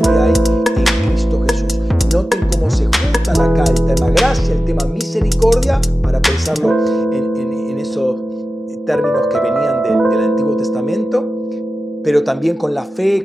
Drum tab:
HH |x--xx-x-x-----x-|x--xx-x-x---x-xx|x--xx-x-x-----x-|x--xxxx-x---x-xx|
CP |--------x-------|------------x---|--------x-------|------------x---|
SD |------r-------r-|------r-------r-|----------------|----------------|

HH |----------------|----------------|----------------|----------------|
CP |----------------|----------------|----------------|----------------|
SD |----------------|----------------|----------------|----------------|